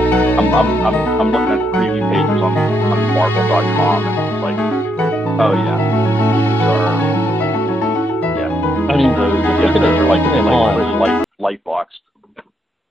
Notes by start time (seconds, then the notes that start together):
Already playing: B1 D#4 A4
0.00 A4
0.11 F#3 B4 F#5
0.25 D#4 C#5
0.39 F#3 C#4 A5
0.52 D#3 D#4 B4
0.65 A3 F#4 A4
0.79 F#3 A4 A5
0.92 D#3 D#4 D#5
1.06 B3 A4
1.19 A3 F#4 B4
1.33 B3 D#4 A4
1.46 C#4 F#4 F#5
1.60 A4
1.73 A2 F#3 F#4 G#4 A4 F#5
1.87 D#4 C#5
2.01 F#3 C#4 G#5
2.14 D#3 D#4 A4
2.28 G#3 F#4 G#4
2.41 F#3 G#4 G#5
2.55 D#3 D#4 D#5
2.68 A3 G#4
2.81 G#3 F#4 A4
2.95 A3 D#4 G#4
3.09 C#4 F#4 F#5
3.22 G#4
3.36 F#3 A4 F#5
3.49 D#4 C#5
3.62 F#3 C#4 G#5
3.76 D#3 D#4 A4
3.89 G#3 F#4 G#4
4.03 F#3 G#4 G#5
4.17 D#3 D#4 D#5
4.31 A3 G#4
4.43 G#3 F#4 A4
4.57 A3 D#4 G#4
4.71 C#4 F#4 F#5
4.84 G#4
4.97 A2 E3 C#4 F#4 A4 F#5
5.11 D#4 D#5
5.24 E3 C#4 A5
5.38 D#3 D#4 C#5
5.51 F#3 E4 A4
5.65 E3 F#4 A5
5.78 D#3 D#4 E5
5.92 A3 F#4 A4
6.05 F#3 E4 C#5
6.19 A3 D#4 A4
6.33 C#4 E4 F#5
6.46 F#4 A4
6.60 E3 A4 F#5
6.73 D#4 D#5
6.86 E3 C#4 A5
6.99 D#3 D#4 C#5
7.14 F#3 E4 A4
7.26 E3 F#4 A5
7.40 D#3 D#4 E5
7.54 A3 F#4 A4
7.68 F#3 E4 C#5
7.81 A3 D#4 A4
7.95 C#4 E4 F#5
8.09 F#4 A4
8.21 E2 E3 D#4 G#4 B4 E5
8.35 D#4 C#5
8.49 E3 C#4 G#5
8.63 D#3 D#4 B4
8.76 G#3 E4 G#4
8.89 E3 G#4 G#5
9.03 D#3 D#4 D#5
9.16 B3 G#4
9.30 G#3 E4 B4
9.44 B3 D#4 G#4
9.58 C#4 E4 E5
9.71 C#3 G#4
9.84 E3 B4 E5
9.98 D#4 C#5
10.11 E3 C#4 G#5
10.24 D#3 D#4 B4
10.38 G#3 E4 G#4
10.51 E3 G#4 G#5
10.64 D#3 D#4 D#5
10.78 B3 G#4
10.92 G#3 E4 B4
11.05 B3 D#4 G#4
11.19 C#4 E4 E5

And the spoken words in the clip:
I'm I'm I'm I'm looking at the preview pages on on Marvel.com and it's like, oh yeah, these are yeah i mean those just yeah looking those at are like, looking at like han completely light light boxed.